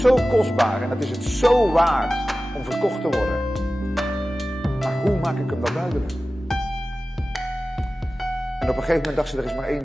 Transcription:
Already playing: G1 A3 B3 D4 F4
0.17 G2 E5, kick, closed hi-hat
0.42 A3 B3 D4 F4
0.60 clap, closed hi-hat
1.02 closed hi-hat
1.14 closed hi-hat
1.26 G1, kick, closed hi-hat
1.36 closed hi-hat
1.44 A5, closed hi-hat
1.87 closed hi-hat
2.02 F#5
2.11 G5
2.29 clap, closed hi-hat
2.71 B2 G3 D4 E4 E5, closed hi-hat
3.13 C2 C5, kick, closed hi-hat
3.56 C2, kick, closed hi-hat
3.80 G3 B3 D4 G4
3.97 D5, clap, closed hi-hat
4.40 closed hi-hat
4.64 C3, kick
4.81 E5, closed hi-hat
5.07 C3, kick
5.25 G3 B3 D4 F#4, closed hi-hat
5.50 E2
5.66 C3, clap, closed hi-hat
5.91 C2, kick
6.10 closed hi-hat
6.50 E1 G5, kick
7.18 E1, kick
7.35 F#5, finger snap
7.78 E1, kick
8.02 kick
8.20 F#5
8.62 E1 E5, kick
9.05 finger snap
9.47 E5

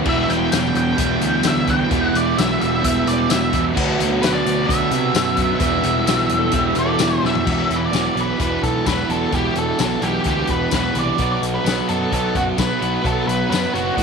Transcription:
Already playing: B3
0.05 E1 E2 B2 E3 G3 B3 E4, kick, crash
0.09 E5
0.28 E1 G5, closed hi-hat
0.52 E1 G5, snare, closed hi-hat, tambourine
0.75 E1 G5, closed hi-hat
0.95 E1 E2 B2 E3 G3 B3 E4, kick, closed hi-hat
1.00 E3
1.21 D2, closed hi-hat
1.43 D2 E5, snare, closed hi-hat, tambourine
1.67 E2 B2 E3 G5, kick, closed hi-hat
1.88 E1 E2 E3 G3 B3 E4, kick, closed hi-hat
1.92 B2 E3
2.05 F#5
2.14 E1 D5, closed hi-hat
2.38 B1 E5, snare, closed hi-hat, tambourine
2.61 E1 E5, closed hi-hat
2.81 E1 E2 B2 E3 G3 B3 E4 E5, kick, closed hi-hat
3.07 E1 D5, closed hi-hat
3.30 E1 E5, snare, closed hi-hat, tambourine
3.52 E2 B2 E3, kick, closed hi-hat
3.75 D2 B2 D3 F#3 B3 F#4, kick, crash
4.00 D2, closed hi-hat
4.22 D2 B4, snare, closed hi-hat, tambourine
4.33 D5
4.46 D2, closed hi-hat
4.66 D2 B2 D3 F#3 B3 F#4 E5, kick, closed hi-hat
4.91 C3, closed hi-hat
5.14 F#2, snare, closed hi-hat, tambourine
5.36 B2 F#3 B3, kick, closed hi-hat
5.55 E3 E5
5.59 E1 E2 B2 G3 B3 E4, kick, closed hi-hat
5.63 E3
5.83 E1, closed hi-hat
6.07 B1, snare, closed hi-hat, tambourine
6.29 E1, closed hi-hat
6.39 A4
6.52 E1 E2 B2 E3 G3 B3 E4 G4, kick, closed hi-hat
6.70 E4
6.75 E1 D5, closed hi-hat
6.85 A4
6.99 E1 E4, snare, closed hi-hat, tambourine
7.21 E1 B2 E3
7.25 E2 E5, snare
7.35 floor tom
7.46 E1 E2 B2 E3, kick, crash
7.70 E1, closed hi-hat
7.76 B4
7.86 D5
7.92 E1 E2 B2 E3, snare, closed hi-hat, tambourine
8.15 B1 E2 B2 E3, closed hi-hat
8.21 B4
8.39 E1 E2 B2 E3 B4, kick, closed hi-hat
8.63 B1 A4, kick, closed hi-hat
8.85 E1 E2 B2 E3 B4, kick, snare, closed hi-hat, tambourine
9.09 E1 E2 B2 E3 A4, closed hi-hat
9.32 E1 E2 B2 E3 G4, kick, closed hi-hat
9.55 E1 A4, closed hi-hat
9.78 B1 E2 B2 E3 A4, snare, closed hi-hat, tambourine
10.02 B1 E2 B2 E3 G4, closed hi-hat
10.24 D2 E2 B2 E3, kick, closed hi-hat
10.28 G4
10.47 E1 B4, kick, closed hi-hat
10.71 E1 E2 B2 E3 B4, kick, snare, closed hi-hat, tambourine
10.95 C2 E2 B2 E3, closed hi-hat
10.99 D5
11.18 B1 B2 F#3 B3, kick, closed hi-hat
11.32 D5
11.42 B1, closed hi-hat
11.55 B4
11.65 B1 B2 F#3 B3, snare, closed hi-hat, tambourine
11.88 F#2 B2 F#3 B3 A4, closed hi-hat
12.11 B1 B2 F#3 B3 A4, kick, closed hi-hat
12.35 F#1 F#4, kick, closed hi-hat
12.57 B1 B2 F#3 B3 B4, kick, snare, closed hi-hat, tambourine
12.80 B1 B2 F#3 B3, closed hi-hat
13.04 B1 B2 F#3 B3 A4, kick, closed hi-hat
13.27 B1 B4, closed hi-hat
13.50 F#2 B2 F#3 B3 B4, snare, closed hi-hat, tambourine
13.73 F#1 B2 F#3 B3 F#4, closed hi-hat
13.95 A2 B2 F#3 B3 F#4, kick, closed hi-hat

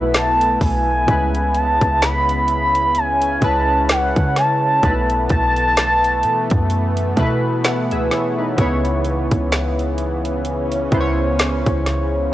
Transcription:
Already playing: B1 B2 A3 B3 E4 B4
0.14 A5, snare, closed hi-hat
0.41 closed hi-hat
0.61 B1 G#5, kick, open hi-hat
1.06 C#2 C#3 G#3 B3 E4 B4, kick, closed hi-hat
1.35 closed hi-hat
1.55 A5, closed hi-hat
1.81 C#2, kick, closed hi-hat
2.02 B5, snare, closed hi-hat
2.29 closed hi-hat
2.48 B5, closed hi-hat
2.75 closed hi-hat
2.95 C#4 G#5, closed hi-hat
3.22 closed hi-hat
3.41 C#2 C#3 G#3 E4 B4 A5, kick, closed hi-hat
3.89 F#5, snare, closed hi-hat
4.16 C#3, kick, closed hi-hat
4.36 A5, snare, closed hi-hat
4.82 B1 B2 E3 A3 B3 D#4 B4, kick, closed hi-hat
4.90 E4
5.10 closed hi-hat
5.29 B1 A5, kick, closed hi-hat
5.56 closed hi-hat
5.77 snare, closed hi-hat
6.04 closed hi-hat
6.23 B2, closed hi-hat
6.50 F#2, kick, closed hi-hat
6.70 closed hi-hat
6.97 closed hi-hat
7.16 B2 A3 E4 B4, kick, closed hi-hat
7.64 A4 F#5, snare, closed hi-hat
7.91 C#2 G#4 E5, closed hi-hat
8.11 E4 C#5, snare, closed hi-hat
8.38 D#4 B4
8.56 C#2 C#3 B3 E4 C#5, kick, closed hi-hat
8.85 closed hi-hat
9.05 closed hi-hat
9.31 C#2, kick, closed hi-hat
9.52 snare, closed hi-hat
9.79 closed hi-hat
9.98 closed hi-hat
10.25 closed hi-hat
10.45 C#4, closed hi-hat
10.72 closed hi-hat
10.91 C#2 C#3 B3 E4 C5, kick, closed hi-hat
11.01 C#5
11.39 snare, closed hi-hat
11.66 C#2, kick, closed hi-hat
11.86 snare, closed hi-hat

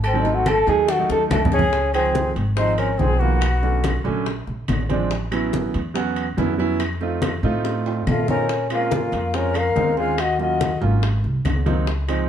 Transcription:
Already playing: G#1
0.04 C4, cowbell, high conga, low agogo, claves
0.13 D#3 F#3 A3 C4
0.20 D#3 D#4
0.25 F#3 A3 C4, cowbell, high conga
0.34 F#4
0.46 A4, cowbell, high conga, low timbale, low agogo, claves
0.67 D#2 D#3 F#3 A3 D#4 G#4, cowbell, high conga
0.88 F#4, cowbell, high bongo, high conga, low agogo
0.98 D#3 F#3 A3 D#4
1.09 D#2 A4, high bongo, high conga
1.30 C#2 A3 F#4, cowbell, low bongo, high conga, low timbale, low agogo, claves
1.45 low conga
1.52 C#4 G#4, cowbell, low bongo
1.59 low conga
1.73 high bongo, high conga, high timbale
1.93 D#3 F3 G#3 C4 G#4, high bongo, high conga, high timbale, claves
2.15 high bongo, high conga, low timbale
2.36 G#1, high conga, high timbale
2.56 D#3 F3 G#3 C4 D#4 C5, high bongo, high conga, high timbale
2.77 C#4 A#4, high bongo, high conga, high timbale, claves
2.98 B1 D#3 F3 G#3 C4 G#4, high bongo, low bongo, high conga, low timbale
3.19 D#3 F3 G#3 A#3 B3 F#4, high bongo, high conga
3.41 high bongo, high conga, high timbale, claves
3.62 D3 F#3 A3 C#4, high bongo, high conga
3.84 high bongo, high conga, high timbale, low timbale, claves
4.04 A#1 D3 F#3 A3 C#4, high conga
4.26 high bongo, high conga, high timbale
4.47 A#1, high bongo, high conga
4.68 A1, high bongo, low bongo, high conga, high timbale, low timbale, claves
4.89 F3 G#3 C4 D4, high bongo, high conga, high timbale
5.11 high bongo, high conga, high timbale
5.31 F#3 B3 C#4 E4, high bongo, high conga, high timbale, claves
5.53 high bongo, high conga, low timbale
5.74 E2, high conga, high timbale
5.94 F#3 B3 C#4 F#4, high bongo, high conga, high timbale
6.16 high bongo, high conga, high timbale, claves
6.37 F2 F#3 B3 C#4 E4, high bongo, low bongo, high conga, low timbale
6.58 F#3 B3 C#4 E4, high bongo, high conga
6.80 high bongo, high conga, high timbale, claves
7.01 A3 C4 D#4 F4, high bongo, high conga
7.22 high bongo, high conga, high timbale, low timbale, claves
7.43 A2 A3 C4 D#4 F4, high conga
7.65 high bongo, high conga, high timbale
7.86 high conga, high timbale
8.07 A#2 A3 F4, low bongo, high conga, low timbale, claves
8.28 A3 C4 C#4 D#4 F4 A#4, low bongo, high conga, low timbale
8.49 high bongo, high conga, high timbale
8.70 G#3 A#3 C4 C#4 F4, high bongo, high conga, high timbale, claves
8.91 high bongo, high conga, low timbale
9.12 F2, high conga, high timbale
9.33 G#3 C4 C#4 F4 A#4, high bongo, high conga, high timbale
9.54 A#4 F5, high bongo, high conga, high timbale, claves
9.76 D#2 G#3 C4 C#4 D#4, high bongo, low bongo, high conga, low timbale
9.97 G#3 C4 C#4 F4 G#4 F5, high bongo, high conga
10.18 F#4 D#5, high bongo, high conga, high timbale, claves
10.39 F#3 A#3 C#4 F4 F#4 D#5, high bongo, high conga
10.61 high bongo, high conga, high timbale, low timbale, claves
10.81 G#1 F#3 A#3 C#4 F4, high conga
11.03 high bongo, high conga, high timbale
11.24 C2, high bongo, high conga
11.45 C#2, high bongo, low bongo, high conga, high timbale, low timbale, claves
11.66 F#3 A#3 C4 D#4, high bongo, high conga, high timbale
11.87 high bongo, high conga, high timbale
12.08 F3 G#3 C4 D#4, high bongo, high conga, high timbale, claves

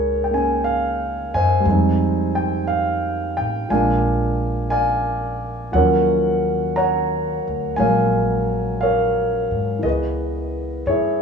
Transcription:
Already playing: C#2 G#3 A#3 C#4 D#4 G#4 A#4 C#5
0.24 G5
0.31 A#3 C#4 G#5
0.64 F5
1.34 F#2 C5 D#5 G#5
1.60 G3 G#3
1.65 F2 C4
1.71 D#4
2.35 G5
2.67 F5
3.37 A1 G5
3.69 A#1 F3 G#3 A#3 D5 F5 G#5
3.73 D4
4.70 D5 F5 G#5
5.72 D#2 F3 F#3 A#3 A#4 C#5 F#5
5.77 C#4
6.76 C#5 F#5 A#5
7.48 D2
7.76 A#1 F#3 G#3 C#5 F5 G#5
7.82 A#3
8.81 A#4 C#5 F5
9.51 G#2
9.79 C#2 E3
9.83 B3 G#4 B4 D#5
9.90 D#5
10.86 G2 E4 G#4 C#5

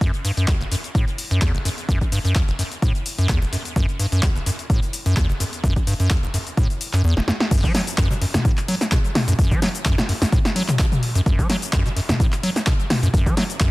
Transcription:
0.01 F#2, kick, closed hi-hat, cabasa
0.14 closed hi-hat, cabasa
0.25 G2, open hi-hat, cabasa
0.37 F#2, closed hi-hat, cabasa
0.48 E2, kick, clap, closed hi-hat, cabasa
0.61 F#1, closed hi-hat, cabasa
0.72 F#2, open hi-hat, cabasa
0.84 closed hi-hat, cabasa
0.95 A2, kick, closed hi-hat, cabasa
1.08 closed hi-hat, cabasa
1.18 open hi-hat, cabasa
1.31 F#2, closed hi-hat, cabasa
1.41 E2, kick, clap, closed hi-hat, cabasa
1.54 F#1, closed hi-hat, cabasa
1.65 F#2, open hi-hat, cabasa
1.78 closed hi-hat, cabasa
1.89 F#2, kick, closed hi-hat, cabasa
2.01 kick, closed hi-hat, cabasa
2.12 G2, open hi-hat, cabasa
2.25 F#2, closed hi-hat, cabasa
2.35 kick, clap, closed hi-hat, cabasa
2.48 F#1, closed hi-hat, cabasa
2.59 F#2, open hi-hat, cabasa
2.72 closed hi-hat, cabasa
2.82 A2, kick, closed hi-hat, cabasa
2.95 closed hi-hat, cabasa
3.06 open hi-hat, cabasa
3.18 F#2, closed hi-hat, cabasa
3.29 E2, kick, clap, closed hi-hat, cabasa
3.42 F#1, closed hi-hat, cabasa
3.53 F#2, open hi-hat, cabasa
3.65 closed hi-hat, cabasa
3.76 F#2, kick, closed hi-hat, cabasa
3.89 closed hi-hat, cabasa
3.99 G2, open hi-hat, cabasa
4.12 F#2, closed hi-hat, cabasa
4.23 E2, kick, clap, closed hi-hat, cabasa
4.36 F#1, closed hi-hat, cabasa
4.46 F#2, open hi-hat, cabasa
4.59 closed hi-hat, cabasa
4.70 A2, kick, closed hi-hat, cabasa
4.82 closed hi-hat, cabasa
4.93 open hi-hat, cabasa
5.06 F#2, closed hi-hat, cabasa
5.16 E2, kick, clap, closed hi-hat, cabasa
5.29 F#1, closed hi-hat, cabasa
5.40 F#2, open hi-hat, cabasa
5.53 closed hi-hat, cabasa
5.64 F#2, kick, closed hi-hat, cabasa
5.76 kick, closed hi-hat, cabasa
5.87 G2, open hi-hat, cabasa
6.00 F#2, closed hi-hat, cabasa
6.10 kick, clap, closed hi-hat, cabasa
6.23 F#1, closed hi-hat, cabasa
6.34 F#2, open hi-hat, cabasa
6.47 closed hi-hat, cabasa
6.57 A2, kick, closed hi-hat, cabasa
6.70 closed hi-hat, cabasa
6.81 open hi-hat, cabasa
6.93 F#2, clap, closed hi-hat, cabasa
7.04 E2
7.17 F#1, snare
7.28 F#2, snare
7.40 snare
7.51 F#2, kick, closed hi-hat, crash, cabasa
7.64 F#3, kick, closed hi-hat, cabasa
7.75 F#3, snare, open hi-hat
7.87 closed hi-hat, cabasa
7.98 F#2, kick, clap, closed hi-hat, cabasa
8.11 B2, closed hi-hat, cabasa
8.21 F#2, open hi-hat
8.34 F#2, snare, mid tom, cabasa
8.45 A2, kick, closed hi-hat, cabasa
8.57 clap, closed hi-hat, cabasa
8.68 F#3, open hi-hat
8.81 snare, closed hi-hat, cabasa
8.92 B2, kick, clap, closed hi-hat, cabasa
9.04 closed hi-hat, cabasa
9.15 snare, open hi-hat, mid tom
9.28 F#2, closed hi-hat, cabasa
9.39 F#2, kick, closed hi-hat, cabasa
9.51 F#3, kick, closed hi-hat, cabasa
9.62 F#3, snare, open hi-hat
9.75 closed hi-hat, cabasa
9.85 F#2, kick, clap, closed hi-hat, cabasa
9.98 B2, snare, closed hi-hat, cabasa
10.09 F#2, open hi-hat
10.22 F#2, snare, cabasa
10.32 A2, kick, closed hi-hat, cabasa
10.45 snare, closed hi-hat, cabasa
10.56 F#3, open hi-hat
10.68 clap, closed hi-hat, mid tom, cabasa
10.79 B2, kick, clap, closed hi-hat, cabasa
10.92 closed hi-hat, mid tom, cabasa
11.03 open hi-hat
11.15 F#2, closed hi-hat, cabasa
11.26 F#2, kick, closed hi-hat, cabasa
11.39 F#3, kick, closed hi-hat, cabasa
11.50 F#3, snare, open hi-hat
11.62 closed hi-hat, cabasa
11.73 F#2, kick, clap, closed hi-hat, cabasa
11.86 B2, closed hi-hat, cabasa
11.96 F#2, open hi-hat
12.09 F#2, snare, closed hi-hat, mid tom, cabasa
12.20 A2, kick, closed hi-hat, cabasa
12.32 clap, closed hi-hat, cabasa
12.43 F#3, open hi-hat
12.56 snare, closed hi-hat, cabasa
12.66 B2, kick, clap, closed hi-hat, cabasa
12.79 closed hi-hat, cabasa
12.90 snare, open hi-hat, mid tom
13.03 F#2, closed hi-hat, cabasa
13.13 F#2, kick, closed hi-hat, cabasa
13.26 F#3, kick, closed hi-hat, cabasa
13.37 F#3, snare, open hi-hat
13.50 closed hi-hat, cabasa
13.60 F#2, kick, clap, closed hi-hat, cabasa

